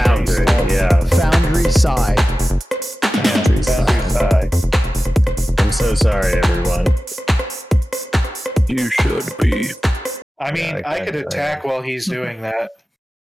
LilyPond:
<<
  \new Staff \with { instrumentName = "Analog synth bass" } { \clef bass \time 4/4 \key ges \lydian \tempo 4 = 141 r16 f,,16 f,,16 f,,16 r16 f,,16 f,,16 f,,16 r16 f,,16 f,16 f,,16 r16 f,,16 f,,16 f,,16 | r16 f,,16 f,,16 f,,16 r16 f,,16 f,,16 ges,,16 r2 | r16 f,,16 f,,16 f,,16 r16 f,,16 f,,16 f,,16 r16 f,,16 f,16 f,,16 r16 f,,16 f,,16 f,,16 | r16 f,,16 f,,16 f,,16 r16 f,,16 f,,16 ges,,16 r16 f,,16 f,,16 f,,16 r16 ges,,16 f,,16 f,,16 |
r1 | r1 | }
  \new DrumStaff \with { instrumentName = "Drums" } \drummode { \time 4/4 <hh bd ss>16 hh16 hho16 <hh ss>16 <hc hh bd>16 <hh ss>16 hho16 hh16 <hh bd ss>16 hh16 <hho ss>16 hh16 <hc hh bd>16 <hh ss>16 hho16 <hh ss>16 | <hh bd>16 hh16 <hho ss>16 hh16 <hc hh bd ss>16 hh16 hho16 hh16 hh16 <hh ss>16 hho16 hh16 <hc hh sn>16 <hh sn>16 <hho sn>16 sn16 | <hh bd ss>16 hh16 <hho ss>16 hh16 <hc hh bd>16 <hh ss>16 hho16 ss16 <hh bd>16 hh16 <hho ss>16 hh16 <hc hh bd ss>16 hh16 hho16 <hh ss>16 | <hh bd>16 <hh ss>16 hho16 hh16 <hc hh bd ss>16 hh16 <hho ss>16 hh16 <hh bd>16 <hh ss>16 hho16 <hh ss>16 <hc hh bd>16 hh16 <hho ss>16 hh16 |
<hh bd ss>16 hh16 hho16 <hh ss>16 <hc hh bd>16 <hh ss>16 hho16 hh16 <hh bd ss>16 hh16 <hho ss>16 hh16 <hc hh bd>16 <hh ss>16 hho16 <hh ss>16 | <hh bd>16 hh16 <hho ss>16 hh16 <hc hh bd ss>16 hh16 hho16 <hh ss>16 <hh bd>16 <hh ss>16 hho16 hh16 <hc hh bd ss>16 hh16 <hho ss>16 hh16 | }
>>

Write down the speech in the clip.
Foundry, stuff. yeah. Foundry Psi. Boundary yeah, boundary side. side. I'm so sorry, everyone. You should be. I mean, Yeah, I I, could attack while he's doing that.